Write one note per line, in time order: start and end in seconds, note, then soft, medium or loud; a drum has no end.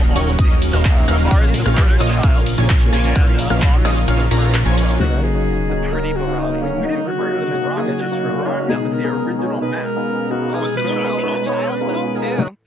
0.00 0.13 D#1 loud
0.00 4.96 C#3 medium
0.00 1.27 F#3 medium
0.00 4.96 A#3 medium
0.00 1.29 C#4 medium
0.00 1.27 F#4 medium
0.04 closed hi-hat soft
0.16 0.36 D#1 medium
0.16 0.29 C#4 medium
0.16 0.29 D#4 medium
0.16 0.29 F#4 medium
0.16 0.29 A#4 medium
0.16 0.29 C#5 loud
0.16 0.29 C#6 loud
0.16 open hi-hat loud
0.16 ride medium
0.16 shaker medium
0.27 closed hi-hat soft
0.27 shaker soft
0.39 0.71 D#1 loud
0.39 0.53 C#4 medium
0.39 0.53 D#4 medium
0.39 0.53 F#4 medium
0.39 0.53 A#4 medium
0.39 0.53 D#5 loud
0.39 0.53 D#6 loud
0.39 kick loud
0.39 closed hi-hat loud
0.39 shaker soft
0.50 closed hi-hat soft
0.62 open hi-hat loud
0.62 ride medium
0.62 shaker medium
0.73 1.06 D#1 medium
0.73 1.05 C#4 medium
0.73 1.05 D#4 medium
0.73 1.05 F#4 medium
0.73 1.05 A#4 medium
0.73 1.05 F5 medium
0.73 1.05 F6 medium
0.73 closed hi-hat soft
0.73 shaker soft
0.85 kick loud
0.85 clap loud
0.85 closed hi-hat medium
0.85 shaker soft
0.96 closed hi-hat soft
1.08 1.29 D#1 loud
1.08 1.28 C#4 loud
1.08 1.28 D#4 medium
1.08 1.28 F#4 medium
1.08 1.28 A#4 medium
1.08 1.28 F5 loud
1.08 1.28 F6 loud
1.08 open hi-hat loud
1.08 ride medium
1.08 shaker medium
1.20 closed hi-hat soft
1.20 shaker soft
1.31 1.63 A#1 loud
1.31 4.97 F3 medium
1.31 1.45 A#3 medium
1.31 1.45 C#4 medium
1.31 1.45 F4 medium
1.31 3.14 F4 medium
1.31 4.97 A#4 medium
1.31 1.45 C#5 medium
1.31 1.45 F5 medium
1.31 1.45 F6 medium
1.31 kick loud
1.31 closed hi-hat loud
1.31 shaker soft
1.43 closed hi-hat soft
1.54 open hi-hat loud
1.54 ride medium
1.54 shaker medium
1.66 1.98 A#1 medium
1.66 1.88 A#3 medium
1.66 1.88 C#4 medium
1.66 1.88 F4 medium
1.66 1.88 C#5 medium
1.66 1.88 F5 loud
1.66 1.88 F6 loud
1.66 cross-stick medium
1.66 closed hi-hat soft
1.66 shaker soft
1.77 kick loud
1.77 clap loud
1.77 closed hi-hat loud
1.77 shaker soft
1.89 closed hi-hat soft
2.00 2.21 A#1 loud
2.00 2.14 A#3 medium
2.00 2.14 C#4 medium
2.00 2.14 F4 medium
2.00 2.14 C#5 medium
2.00 2.14 D#5 loud
2.00 2.14 D#6 loud
2.00 open hi-hat loud
2.00 ride medium
2.00 shaker medium
2.12 closed hi-hat soft
2.12 shaker soft
2.23 2.56 A#1 loud
2.23 2.37 A#3 medium
2.23 2.37 C#4 medium
2.23 2.37 F4 medium
2.23 2.37 C#5 medium
2.23 2.37 F5 loud
2.23 2.37 F6 loud
2.23 kick loud
2.23 closed hi-hat medium
2.23 shaker soft
2.35 closed hi-hat soft
2.46 open hi-hat loud
2.46 ride medium
2.46 shaker medium
2.58 2.90 A#1 loud
2.58 2.90 A#3 medium
2.58 2.90 C#4 medium
2.58 2.90 F4 medium
2.58 2.90 C#5 medium
2.58 2.90 G#5 medium
2.58 2.90 G#6 medium
2.58 closed hi-hat soft
2.58 shaker soft
2.69 kick loud
2.69 clap loud
2.69 closed hi-hat medium
2.69 shaker soft
2.81 closed hi-hat soft
2.92 3.13 A#1 loud
2.92 3.12 A#3 loud
2.92 3.12 C#4 medium
2.92 3.12 F4 medium
2.92 3.12 C#5 medium
2.92 3.12 G#5 loud
2.92 3.12 G#6 loud
2.92 open hi-hat loud
2.92 ride medium
2.92 shaker medium
3.04 closed hi-hat soft
3.04 shaker soft
3.16 3.48 A#1 medium
3.16 3.29 A#3 medium
3.16 3.29 C#4 medium
3.16 4.98 D#4 medium
3.16 3.29 F4 medium
3.16 3.29 C#5 medium
3.16 3.29 F5 medium
3.16 3.29 F6 medium
3.16 kick loud
3.16 closed hi-hat loud
3.16 shaker soft
3.27 closed hi-hat soft
3.39 open hi-hat loud
3.39 ride medium
3.39 shaker medium
3.50 3.83 A#1 medium
3.50 3.72 A#3 medium
3.50 3.72 C#4 medium
3.50 3.72 F4 medium
3.50 3.72 C#5 medium
3.50 3.72 F5 loud
3.50 3.72 F6 loud
3.50 cross-stick medium
3.50 closed hi-hat soft
3.50 shaker soft
3.62 kick loud
3.62 clap loud
3.62 closed hi-hat medium
3.62 shaker soft
3.73 closed hi-hat soft
3.85 4.06 A#1 loud
3.85 3.99 A#3 medium
3.85 3.99 C#4 medium
3.85 3.99 F4 medium
3.85 3.99 C#5 medium
3.85 3.99 D#5 loud
3.85 3.99 D#6 loud
3.85 cross-stick medium
3.85 open hi-hat loud
3.85 ride medium
3.85 shaker medium
3.96 closed hi-hat soft
3.96 shaker soft
4.08 4.29 A#1 loud
4.08 4.22 A#3 medium
4.08 4.22 C#4 medium
4.08 4.22 F4 medium
4.08 4.22 C#5 medium
4.08 4.22 F5 loud
4.08 4.22 F6 loud
4.08 closed hi-hat loud
4.08 shaker soft
4.20 closed hi-hat soft
4.31 4.63 A#1 loud
4.31 4.63 A#3 medium
4.31 4.63 C#4 medium
4.31 4.63 F4 medium
4.31 4.63 C#5 medium
4.31 4.63 A#5 loud
4.31 4.63 A#6 loud
4.31 open hi-hat loud
4.31 ride medium
4.31 shaker medium
4.43 closed hi-hat soft
4.43 shaker soft
4.54 clap loud
4.54 closed hi-hat loud
4.54 shaker soft
4.66 4.98 A#1 loud
4.66 4.97 A#3 medium
4.66 4.97 C#4 medium
4.66 4.97 F4 medium
4.66 4.97 C#5 medium
4.66 4.97 G#5 medium
4.66 4.98 G#6 medium
4.66 closed hi-hat soft
4.77 open hi-hat loud
4.77 ride medium
4.77 shaker medium
4.89 closed hi-hat soft
4.89 shaker soft
4.99 8.66 C#3 medium
4.99 8.67 F#3 medium
4.99 8.66 F#3 medium
4.99 5.14 A#3 medium
4.99 8.67 A#3 medium
4.99 12.48 C#4 medium
4.99 10.50 D#4 medium
4.99 5.14 D#4 medium
4.99 8.67 D#4 medium
4.99 5.14 F#4 medium
4.99 5.22 F#4 loud
4.99 6.83 A#4 medium
4.99 5.14 C#5 medium
4.99 5.14 D#5 medium
4.99 sub drop medium
5.23 5.94 G#4 loud
5.35 5.57 A#3 medium
5.35 5.57 D#4 medium
5.35 5.57 F#4 medium
5.35 5.57 C#5 medium
5.35 5.57 D#5 medium
5.69 5.83 A#3 medium
5.69 5.83 D#4 medium
5.69 5.83 F#4 medium
5.69 5.83 C#5 medium
5.69 5.83 D#5 medium
5.93 6.06 A#3 medium
5.93 6.06 D#4 medium
5.93 6.06 F#4 medium
5.93 6.17 A#4 loud
5.93 6.06 C#5 medium
5.93 6.06 D#5 loud
6.16 6.40 F#4 loud
6.27 6.59 A#3 medium
6.27 6.59 D#4 medium
6.27 6.59 F#4 medium
6.27 6.59 C#5 medium
6.27 6.59 F5 medium
6.39 6.63 D#4 medium
6.62 6.81 A#3 medium
6.62 6.86 C#4 medium
6.62 6.81 D#4 medium
6.62 6.81 F#4 medium
6.62 6.81 C#5 medium
6.62 6.81 F5 loud
6.85 6.99 A#3 medium
6.85 6.99 D#4 medium
6.85 7.10 D#4 medium
6.85 6.99 F#4 medium
6.85 12.35 G#4 medium
6.85 6.99 C#5 medium
6.85 6.99 D#5 medium
7.08 7.79 F#4 loud
7.19 7.42 A#3 medium
7.19 7.42 D#4 medium
7.19 7.42 F#4 medium
7.19 7.42 C#5 medium
7.19 7.42 D#5 medium
7.54 7.68 A#3 medium
7.54 7.68 D#4 medium
7.54 7.68 F#4 medium
7.54 7.68 C#5 medium
7.54 7.68 D#5 medium
7.77 7.91 A#3 medium
7.77 7.91 D#4 medium
7.77 7.91 F#4 medium
7.77 8.02 G#4 medium
7.77 7.91 C#5 medium
7.77 7.91 D#5 medium
8.00 8.48 F#4 loud
8.12 8.44 A#3 medium
8.12 8.44 D#4 medium
8.12 8.44 F#4 medium
8.12 8.44 C#5 medium
8.12 8.44 F5 medium
8.46 8.66 A#3 medium
8.46 8.69 C#4 medium
8.46 8.66 D#4 medium
8.46 8.66 F#4 medium
8.46 8.66 C#5 medium
8.46 8.66 F5 loud
8.68 12.35 B2 medium
8.68 12.36 G#3 medium
8.68 12.35 G#3 medium
8.68 8.83 B3 medium
8.68 12.36 B3 medium
8.68 8.83 D#4 medium
8.68 12.37 D#4 medium
8.68 8.94 G#4 loud
8.68 8.83 G#4 medium
8.68 8.83 A#4 medium
8.68 8.83 D#5 medium
8.93 9.35 A#4 medium
9.04 9.26 B3 medium
9.04 9.26 D#4 medium
9.04 9.26 G#4 medium
9.04 9.26 A#4 medium
9.04 9.26 D#5 medium
9.39 9.53 B3 medium
9.39 9.53 D#4 medium
9.39 9.53 G#4 medium
9.39 9.53 A#4 medium
9.39 9.53 C#5 loud
9.62 9.76 B3 medium
9.62 9.76 D#4 medium
9.62 9.76 G#4 medium
9.62 9.76 A#4 medium
9.62 9.86 B4 medium
9.62 9.76 D#5 medium
9.85 10.32 A#4 loud
9.96 10.28 B3 medium
9.96 10.28 D#4 medium
9.96 10.28 G#4 medium
9.96 10.28 A#4 medium
9.96 10.28 F5 medium
10.31 10.51 B3 loud
10.31 10.51 D#4 medium
10.31 10.56 F#4 medium
10.31 10.51 G#4 medium
10.31 10.51 A#4 medium
10.31 10.51 F5 loud
10.54 10.68 B3 medium
10.54 10.68 D#4 medium
10.54 12.37 F4 medium
10.54 10.68 G#4 medium
10.54 10.76 G#4 loud
10.54 10.68 A#4 medium
10.54 10.68 D#5 medium
10.77 11.48 B4 loud
10.89 11.11 B3 medium
10.89 11.11 D#4 medium
10.89 11.11 G#4 medium
10.89 11.11 A#4 medium
10.89 11.11 D#5 loud
11.23 11.37 B3 medium
11.23 11.37 D#4 medium
11.23 11.37 G#4 medium
11.23 11.37 A#4 medium
11.23 11.37 C#5 loud
11.46 11.60 B3 medium
11.46 11.60 D#4 medium
11.46 11.60 G#4 medium
11.46 11.60 A#4 medium
11.46 11.71 C#5 loud
11.46 11.60 D#5 loud
11.69 12.17 B4 loud
11.81 12.13 B3 medium
11.81 12.13 D#4 medium
11.81 12.13 G#4 medium
11.81 12.13 A#4 medium
11.81 12.13 F5 medium
12.15 12.35 B3 medium
12.15 12.35 D#4 medium
12.15 12.35 G#4 medium
12.15 12.40 G#4 medium
12.15 12.35 A#4 medium
12.15 12.35 F5 loud
12.38 12.48 C#3 medium
12.38 12.48 F#3 medium
12.38 12.48 A#3 medium
12.38 12.48 D#4 medium
12.38 12.48 F#4 medium
12.38 12.48 C#5 medium
12.38 12.48 D#5 medium